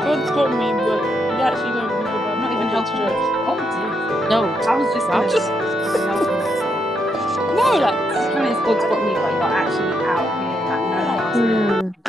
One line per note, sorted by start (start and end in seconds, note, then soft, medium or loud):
0.00 3.05 A2 medium
0.00 0.34 A2 medium
0.00 0.35 D3 medium
0.00 3.06 E3 medium
0.00 0.36 A3 medium
0.00 0.37 F#4 medium
0.00 0.28 F#5 loud
0.28 0.36 D5 medium
0.35 0.52 A2 soft
0.35 0.52 D3 soft
0.35 0.51 A3 soft
0.35 0.51 F#4 soft
0.35 0.45 D5 medium
0.45 0.52 A4 medium
0.52 0.88 A2 soft
0.52 0.87 D3 medium
0.52 0.87 A3 soft
0.52 0.86 F#4 medium
0.52 0.79 B4 medium
0.79 0.99 C5 medium
0.87 1.03 D3 soft
0.87 1.04 A3 soft
0.87 1.03 F#4 medium
0.99 1.03 D5 medium
1.03 1.37 G2 medium
1.03 1.38 D3 medium
1.03 1.39 B3 medium
1.03 1.39 D4 medium
1.03 1.30 B4 medium
1.30 1.38 A4 medium
1.38 1.55 G2 soft
1.38 1.55 D3 soft
1.38 1.55 B3 soft
1.38 1.54 D4 medium
1.38 1.53 A4 medium
1.53 1.91 G2 soft
1.53 1.90 D3 soft
1.53 1.90 B3 medium
1.53 1.88 D4 medium
1.53 1.81 F#4 medium
1.81 1.89 G4 medium
1.89 2.06 D3 soft
1.89 2.07 B3 soft
1.89 2.06 D4 soft
1.89 2.01 B4 medium
2.01 2.06 D5 medium
2.05 2.39 A2 medium
2.05 2.40 E3 medium
2.05 2.41 C4 medium
2.05 2.41 E4 medium
2.05 3.07 A4 medium
2.40 2.56 A2 medium
2.40 2.57 E3 soft
2.40 2.56 C4 soft
2.40 2.55 E4 soft
2.57 2.92 A2 medium
2.57 2.92 E3 soft
2.57 2.91 C4 medium
2.57 2.90 E4 medium
2.91 3.08 E3 soft
2.91 3.08 C4 soft
2.91 3.08 E4 soft
3.07 7.12 A2 medium
3.07 3.41 A2 medium
3.07 7.12 E3 medium
3.07 3.42 E3 medium
3.07 3.43 C4 medium
3.07 3.43 E4 medium
3.07 3.34 C5 medium
3.34 3.42 A4 medium
3.42 3.59 A2 soft
3.42 3.58 E3 medium
3.42 3.58 C4 medium
3.42 3.57 E4 medium
3.42 3.58 A4 medium
3.58 3.94 A2 soft
3.58 3.94 E3 medium
3.58 3.92 C4 medium
3.58 3.91 E4 medium
3.58 3.85 F#4 medium
3.85 3.92 G4 medium
3.92 4.09 E3 soft
3.92 4.10 C4 soft
3.92 4.09 E4 soft
3.92 4.09 F#4 medium
4.08 4.41 G2 medium
4.08 4.43 D3 medium
4.08 4.43 B3 medium
4.08 4.44 D4 medium
4.08 4.22 G4 medium
4.22 4.26 A4 medium
4.26 4.43 G4 medium
4.43 4.60 G2 soft
4.43 4.60 D3 soft
4.43 4.59 B3 soft
4.43 4.59 D4 soft
4.43 4.56 A4 medium
4.56 4.94 D4 medium
4.56 4.93 B4 medium
4.56 4.59 D5 medium
4.60 4.95 G2 soft
4.60 4.97 D3 soft
4.60 4.95 B3 medium
4.93 5.11 D3 soft
4.93 5.12 B3 soft
4.93 5.11 D4 soft
4.93 5.09 D5 medium
5.09 5.44 A2 medium
5.09 5.45 F#3 medium
5.09 5.46 A3 medium
5.09 5.48 D4 medium
5.09 5.31 B4 medium
5.31 5.44 A4 medium
5.31 5.35 D5 medium
5.44 5.61 A2 soft
5.44 5.61 F#3 medium
5.44 5.61 A3 medium
5.44 5.60 A4 medium
5.48 5.60 D4 medium
5.60 5.97 A2 soft
5.60 5.96 F#3 medium
5.60 5.96 A3 soft
5.60 5.95 D4 medium
5.60 5.87 F#4 medium
5.87 5.94 G4 medium
5.94 6.13 A3 soft
5.94 6.12 D4 soft
5.94 6.11 F#4 medium
5.98 6.13 F#3 soft
6.11 6.45 G2 medium
6.11 6.46 G3 medium
6.11 6.47 B3 medium
6.11 6.49 D4 medium
6.11 6.28 G4 medium
6.28 6.41 C5 medium
6.41 6.45 D5 medium
6.45 6.63 G2 soft
6.45 6.63 G3 soft
6.45 6.62 B3 medium
6.45 6.61 D4 soft
6.45 6.61 B4 medium
6.61 6.98 G2 soft
6.61 6.98 G3 soft
6.61 6.97 B3 medium
6.61 6.97 D4 medium
6.61 6.96 A4 medium
6.96 7.13 G3 soft
6.96 7.13 B3 soft
6.96 7.14 D4 soft
6.96 7.08 G4 medium
7.08 7.37 D5 medium
7.08 7.12 E5 medium
7.13 7.47 G2 medium
7.13 11.17 A2 medium
7.13 11.17 E3 medium
7.13 7.47 G3 medium
7.13 7.48 B3 medium
7.13 7.50 D4 medium
7.13 7.40 D5 medium
7.37 7.46 B4 medium
7.37 7.48 B4 medium
7.46 7.64 G2 soft
7.46 7.64 G3 soft
7.46 7.64 B3 medium
7.46 7.62 D4 medium
7.46 7.63 B4 medium
7.46 7.65 B4 medium
7.63 7.99 G2 soft
7.63 7.99 G3 medium
7.63 7.97 B3 medium
7.63 7.97 D4 medium
7.63 7.89 G4 medium
7.63 7.90 G4 medium
7.89 8.10 A4 medium
7.89 8.07 A4 medium
7.97 8.15 G3 soft
7.97 8.15 B3 soft
7.97 8.14 D4 soft
8.10 8.36 F#5 medium
8.10 8.14 G#5 medium
8.15 8.47 A2 medium
8.15 8.48 F#3 medium
8.15 8.49 A3 medium
8.15 8.50 D4 medium
8.15 8.42 F#5 medium
8.36 8.40 G#5 medium
8.40 8.48 D5 medium
8.40 8.49 D5 medium
8.48 8.65 A2 soft
8.48 8.65 F#3 soft
8.48 8.65 A3 medium
8.48 8.64 D4 soft
8.48 8.64 D5 medium
8.48 8.65 D5 medium
8.64 9.01 A2 medium
8.64 9.00 F#3 soft
8.64 9.00 A3 medium
8.64 8.98 D4 medium
8.64 8.91 B4 loud
8.64 8.90 B4 medium
8.91 9.15 C5 medium
8.91 9.07 C5 medium
8.99 9.15 F#3 soft
8.99 9.16 A3 soft
8.99 9.15 D4 soft
9.15 9.48 G2 medium
9.15 9.49 D3 medium
9.15 9.50 B3 medium
9.15 9.51 D4 medium
9.15 9.41 B4 medium
9.15 9.43 B4 medium
9.41 9.49 A4 medium
9.49 9.66 G2 soft
9.49 9.66 D3 medium
9.49 9.66 B3 medium
9.49 9.65 D4 medium
9.49 9.66 A4 medium
9.49 9.65 A4 medium
9.66 10.02 G2 medium
9.66 10.01 D3 medium
9.66 10.00 B3 medium
9.66 9.99 D4 medium
9.66 9.92 F#4 medium
9.66 9.91 F#4 medium
9.92 10.01 G4 medium
9.92 10.00 G4 medium
10.00 10.18 D3 soft
10.00 10.17 B3 soft
10.00 10.17 D4 soft
10.00 10.16 B4 medium
10.00 10.15 B4 medium
10.16 10.49 A2 medium
10.16 10.50 E3 medium
10.16 10.51 C4 medium
10.16 10.52 E4 medium
10.16 11.18 A4 medium
10.16 10.98 A4 medium
10.50 10.67 A2 soft
10.50 10.66 E3 medium
10.50 10.65 C4 soft
10.50 10.65 E4 medium
10.66 11.02 A2 medium
10.66 11.02 E3 soft
10.66 11.01 C4 medium
10.66 10.99 E4 medium
11.01 11.18 E3 soft
11.01 11.18 C4 soft
11.01 11.18 E4 medium
11.17 11.36 A2 medium
11.17 11.81 A2 medium
11.17 11.36 D3 medium
11.17 11.81 E3 medium
11.17 11.35 A3 medium
11.17 11.69 F#4 medium
11.17 11.35 F#4 medium
11.36 11.53 D3 soft
11.36 11.53 A3 soft
11.36 11.52 F#4 soft
11.52 11.69 A2 soft
11.52 11.69 D3 medium
11.52 11.68 A3 soft
11.52 11.67 F#4 medium
11.69 11.81 A2 soft
11.69 11.81 D3 soft
11.69 11.81 A3 medium
11.69 11.81 F#4 medium
11.69 11.81 A4 medium